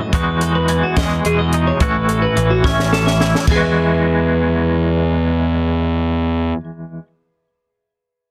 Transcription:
Already playing: clean electric guitar F#2 E3 C#4 E4 F#4
0.00 clean electric guitar D#5
0.13 picked electric bass E2, clean electric guitar E2 G#3 D#4 F#4 B4, kick, closed hi-hat
0.41 clean electric guitar A4, closed hi-hat
0.55 clean electric guitar B4
0.68 clean electric guitar E3, closed hi-hat
0.83 clean electric guitar F#4
0.97 picked electric bass E2, clean electric guitar G#3 D#5, kick, snare, closed hi-hat
1.25 picked electric bass E2, clean electric guitar B2 G#4, closed hi-hat
1.39 clean electric guitar D#5
1.53 clean electric guitar D#4, closed hi-hat
1.67 clean electric guitar C#5
1.80 picked electric bass A1, clean electric guitar A2 C#4 E4 F#4 B4, kick, closed hi-hat
2.08 clean electric guitar A4, closed hi-hat
2.22 clean electric guitar B4
2.36 picked electric bass A1, clean electric guitar E3, closed hi-hat
2.50 clean electric guitar F#4
2.64 picked electric bass A1, clean electric guitar C#4 E5, kick, snare
2.79 snare
2.93 clean electric guitar E3 A4, snare
3.06 clean electric guitar E5, snare
3.20 clean electric guitar E4, snare
3.35 clean electric guitar D#5, snare
3.47 picked electric bass E2, clean electric guitar E2 E3, kick, crash
3.52 clean electric guitar G#3 G#4
3.56 clean electric guitar F#4 B4 E5

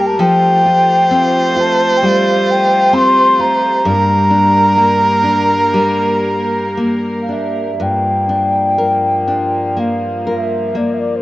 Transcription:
Already playing: nylon-string guitar G2 G3 A#3 G4, string section A#3 G4 A#4, viola A#4
0.06 flute A5
0.17 nylon-string guitar F3 A4, string section A3 F4, viola C5, flute G5
0.66 nylon-string guitar F4
1.11 nylon-string guitar C4
1.56 nylon-string guitar F4, flute A5
1.96 flute G5
2.01 nylon-string guitar G3, string section F4, flute F5
2.50 flute G5
2.93 nylon-string guitar C4, flute C6
3.39 nylon-string guitar F4, flute A#5
3.82 nylon-string guitar G2, string section A#3 A#4, viola A#4
4.30 nylon-string guitar D4
4.77 nylon-string guitar A#3
5.24 nylon-string guitar D4
5.74 nylon-string guitar G3
6.77 nylon-string guitar A#3
7.22 flute F5
7.29 nylon-string guitar D4, flute E5
7.79 string section G2 F3 A#3, nylon-string guitar G2, flute G5
8.29 nylon-string guitar D4
8.78 nylon-string guitar A#4
9.28 nylon-string guitar D4
9.77 nylon-string guitar A#3, flute F5
10.27 nylon-string guitar A#4, flute E5
10.75 nylon-string guitar A#3, flute D5
10.93 flute E5
10.98 flute D5
11.15 flute C5

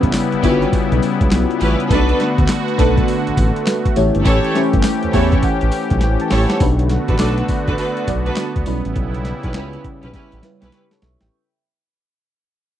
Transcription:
Already playing: analog synth pad C#3 G3 B3 E4, fm electric piano G3 B3 C#4 E4 B4
0.03 analog synth bass A1, kick, closed hi-hat
0.13 snare, clap, closed hi-hat, tambourine
0.32 analog synth bass G1, closed hi-hat
0.43 analog synth bass G1, fm electric piano G3 B3 C#4 E4 F4, string section C#4 E4 G4 B4, kick, closed hi-hat, tambourine
0.51 fm electric piano F#4
0.62 closed hi-hat
0.73 kick, closed hi-hat, tambourine
0.92 analog synth bass B1, closed hi-hat
1.02 closed hi-hat, tambourine
1.21 analog synth bass C#2, kick, closed hi-hat
1.31 analog synth bass B1, snare, clap, closed hi-hat, tambourine
1.51 closed hi-hat
1.60 analog synth bass A1, string section C#4 E4 G4 B4, closed hi-hat, tambourine
1.80 closed hi-hat
1.89 analog synth bass B1, analog synth pad D3 A3 F#4, fm electric piano A3 B3 D4 F#4 B4, string section D4 F#4 A4 B4, kick, closed hi-hat, tambourine
2.09 closed hi-hat
2.20 fm electric piano A3 B3 D4 F#4 B4, snare, closed hi-hat
2.38 analog synth bass D2, kick, closed hi-hat
2.48 snare, clap, closed hi-hat, tambourine
2.68 closed hi-hat
2.78 analog synth bass B1, fm electric piano A3 B3 D4 F#4 A4, string section D4 F#4 A4 B4, kick, closed hi-hat, tambourine
2.97 kick, closed hi-hat
3.08 closed hi-hat, tambourine
3.27 analog synth bass A1, closed hi-hat
3.37 analog synth bass A1, kick, closed hi-hat, tambourine
3.56 closed hi-hat
3.66 snare, clap, closed hi-hat, tambourine
3.85 kick, closed hi-hat
3.96 analog synth bass A1, analog synth pad E3 C#4 G4, fm electric piano A3 C#4 E4 G4 C#5, closed hi-hat, tambourine
4.15 analog synth bass G1, closed hi-hat
4.25 analog synth bass A1, string section E4 G4 A4 C#5, kick, closed hi-hat, tambourine
4.44 closed hi-hat
4.55 fm electric piano A3 C#4 E4 G4 C5, snare, closed hi-hat
4.63 fm electric piano C#5
4.73 analog synth bass G1, kick, closed hi-hat
4.83 snare, clap, closed hi-hat, tambourine
5.03 analog synth bass E2, closed hi-hat
5.13 analog synth bass E2, fm electric piano A3 C#4 E4 G4 C#5 F#5, string section E4 G4 A4 C#5, kick, open hi-hat, tambourine
5.32 fm electric piano G5, kick, closed hi-hat
5.43 fm electric piano F#5, kick, closed hi-hat, tambourine
5.61 analog synth bass A1, closed hi-hat
5.71 closed hi-hat, tambourine
5.90 analog synth bass B1, kick, closed hi-hat
6.01 analog synth bass A1, fm electric piano G5, snare, closed hi-hat
6.20 fm electric piano A5, closed hi-hat
6.30 analog synth bass A1, string section E4 G4 A4 C#5, fm electric piano G5, snare, open hi-hat
6.50 snare, closed hi-hat
6.60 analog synth bass B1, analog synth pad D3 A3 B3 F#4, fm electric piano A3 D4 F#4 B4, kick, closed hi-hat, tambourine
6.79 closed hi-hat
6.89 snare, closed hi-hat
7.08 analog synth bass A1, string section D4 F#4 A4 B4, kick, closed hi-hat
7.19 analog synth bass B1, fm electric piano A3 D4 F#4 D5, string section D4 F#4 A4 B4, snare, clap, closed hi-hat, tambourine
7.38 closed hi-hat
7.48 kick, closed hi-hat, tambourine
7.67 analog synth bass A1, string section D4 F#4 A4 B4, kick, closed hi-hat
7.78 string section D4 F#4 A4 B4, closed hi-hat, tambourine
7.97 closed hi-hat
8.07 analog synth bass B1, fm electric piano A3 D4 F#4 D5, kick, closed hi-hat, tambourine
8.26 string section D4 F#4 A4 B4, closed hi-hat
8.36 snare, clap, closed hi-hat, tambourine
8.56 analog synth bass D2, kick, closed hi-hat
8.66 analog synth bass B1, analog synth pad C#3 G3 E4, fm electric piano G3 C#4 E4 B4, closed hi-hat, tambourine
8.85 analog synth bass A1, closed hi-hat
8.96 analog synth bass B1, kick, closed hi-hat
9.14 closed hi-hat
9.25 snare, closed hi-hat
9.43 analog synth bass B1, string section C#4 E4 G4 B4, kick, closed hi-hat
9.54 analog synth bass C#2, fm electric piano G3 C#4 E4 B4, string section C#4 E4 G4 B4, snare, clap, closed hi-hat
9.73 closed hi-hat
9.84 kick, closed hi-hat
10.03 analog synth bass B1, string section C#4 E4 G4 B4, closed hi-hat
10.13 string section C#4 E4 G4 B4, kick, snare, closed hi-hat
10.32 analog synth bass A1, closed hi-hat
10.43 fm electric piano G3 C#4 E4 B4, snare, closed hi-hat
10.62 analog synth bass B1, string section C#4 E4 G4 B4, snare, closed hi-hat
10.72 fm electric piano G4 B4 C#6, snare, closed hi-hat
10.91 fm electric piano A4 C#5, snare, closed hi-hat
11.02 analog synth bass B1, fm electric piano C#5 E5, snare, closed hi-hat
11.21 analog synth bass A1, fm electric piano E5 G5, snare, closed hi-hat

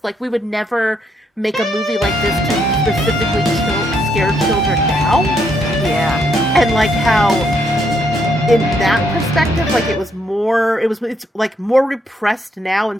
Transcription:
1.55 lead electric guitar D5
2.02 picked electric bass D1, distorted electric guitar D2 A2 D3, lead electric guitar F5, kick, open hi-hat
2.26 picked electric bass D#1, distorted electric guitar D#2 A#2, kick
2.38 picked electric bass D1, distorted electric guitar D2 A2, kick
2.49 picked electric bass C2, distorted electric guitar C3 G3 C4, lead electric guitar G5, snare, open hi-hat
2.74 picked electric bass D1, distorted electric guitar D2 A2, kick
2.85 picked electric bass D1, distorted electric guitar D2 A2, kick
2.97 picked electric bass D1, distorted electric guitar D2 A2, lead electric guitar F5, kick, open hi-hat
3.08 picked electric bass D1, distorted electric guitar D2 A2, kick
3.21 picked electric bass G#1, distorted electric guitar G#2 D#3, kick
3.33 picked electric bass D1, distorted electric guitar D2 A2, kick
3.46 picked electric bass D1, distorted electric guitar D2 A2, snare, open hi-hat
3.57 picked electric bass D1, distorted electric guitar D2 A2, kick
3.69 picked electric bass D1, distorted electric guitar D2 A2 D3, kick
3.82 snare
3.92 picked electric bass D1, distorted electric guitar D2 A2, lead electric guitar A5, kick, open hi-hat
4.17 picked electric bass D1, distorted electric guitar D2 A2, kick
4.29 picked electric bass D1, distorted electric guitar D2 A2, kick
4.41 picked electric bass D1, distorted electric guitar D2 A2, lead electric guitar G5, snare, open hi-hat
4.53 picked electric bass D1, distorted electric guitar D2 A2, kick
4.65 picked electric bass D1, distorted electric guitar D2 A2, kick
4.76 picked electric bass D#1, distorted electric guitar D#2 A#2, kick
4.88 picked electric bass G1, distorted electric guitar G2 D3, lead electric guitar A5, kick, open hi-hat
5.01 picked electric bass D1, distorted electric guitar D2 A2, kick
5.12 picked electric bass D1, distorted electric guitar D2 A2, kick
5.24 picked electric bass C2, distorted electric guitar C3 G3, kick
5.35 picked electric bass D1, distorted electric guitar D2 A2, lead electric guitar D5, snare, open hi-hat
5.49 picked electric bass D1, distorted electric guitar D2 A2, kick
5.60 picked electric bass D#1, distorted electric guitar D#2 A#2, kick
5.73 picked electric bass D1, distorted electric guitar D2 A2, kick
5.85 picked electric bass D1, distorted electric guitar D2 A2 D3, lead electric guitar F5, kick, open hi-hat
6.09 picked electric bass D#1, distorted electric guitar D#2 A#2, kick
6.21 picked electric bass D1, distorted electric guitar D2 A2, kick
6.32 picked electric bass C2, distorted electric guitar C3 G3 C4, lead electric guitar G5, snare, open hi-hat
6.57 picked electric bass D1, distorted electric guitar D2 A2, lead electric guitar F5, kick
6.68 picked electric bass D1, distorted electric guitar D2 A2, kick
6.81 picked electric bass D1, distorted electric guitar D2 A2, lead electric guitar F5, kick, open hi-hat
6.93 picked electric bass D1, distorted electric guitar D2 A2, kick
7.05 picked electric bass G#1, distorted electric guitar G#2 D#3, kick
7.17 picked electric bass D1, distorted electric guitar D2 A2, kick
7.30 picked electric bass D1, distorted electric guitar D2 A2, snare, open hi-hat
7.41 picked electric bass D1, distorted electric guitar D2 A2, kick
7.53 picked electric bass D1, distorted electric guitar D2 A2 D3, kick
7.66 snare
7.77 picked electric bass D1, distorted electric guitar D2 A2, snare
7.90 snare
8.01 picked electric bass D1, distorted electric guitar D2 A2
8.13 picked electric bass D1, distorted electric guitar D2 A2, snare
8.25 picked electric bass D1, distorted electric guitar D2 A2, high tom
8.37 picked electric bass D1, distorted electric guitar D2 A2
8.49 picked electric bass D1, distorted electric guitar D2 A2, high tom
8.60 picked electric bass D#1, distorted electric guitar D#2 A#2, mid tom
8.72 picked electric bass D#1, distorted electric guitar D#2 A#2 D#3, kick
8.85 mid tom
8.96 picked electric bass G1, distorted electric guitar G2 D3 G3, mid tom
9.20 picked electric bass D1, distorted electric guitar D2 A2 D3, mid tom
9.33 floor tom
9.45 picked electric bass G#1, distorted electric guitar G#2 D#3, floor tom
9.57 picked electric bass D1, distorted electric guitar D2 A2, floor tom
9.67 picked electric bass D1, distorted electric guitar D2 A2 D3, lead electric guitar D5, snare, china

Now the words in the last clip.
Like we would never make a movie like this to specifically chil- scare children now. Yeah, and like how in that perspective like it was more it was it's like more repressed now in